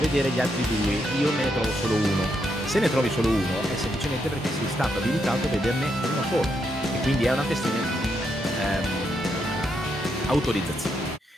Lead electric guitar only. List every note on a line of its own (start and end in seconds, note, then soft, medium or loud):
1.05 1.25 B4 medium
1.25 1.45 A4 medium
1.44 1.63 B4 medium
1.64 1.84 B4 medium
1.84 2.43 D5 medium
2.44 2.64 B4 medium
2.64 3.11 A4 loud
3.11 3.24 G4 loud
3.25 4.00 G4 medium
4.84 5.02 B4 medium
5.03 5.45 C5 medium
5.44 5.63 E5 loud
5.63 5.83 F#5 loud
5.83 6.24 E5 loud
6.24 6.43 G5 medium
6.44 6.63 G5 medium
6.63 7.05 E5 medium
7.04 7.24 D5 medium
7.24 7.43 C5 medium
7.43 7.63 B4 medium
7.63 7.83 A4 medium
7.83 8.01 B4 medium
8.02 8.24 B4 medium
8.22 8.85 D5 medium
8.85 9.04 B4 medium
9.04 9.44 A4 medium
9.45 9.65 A4 medium
9.65 10.41 F#4 medium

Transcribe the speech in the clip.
vedere gli altri due? Io me ne trovo solo uno. Se ne trovi solo uno è semplicemente perché sei stato abilitato a vederne uno solo e quindi è una questione di um, uh, autorizzazioni.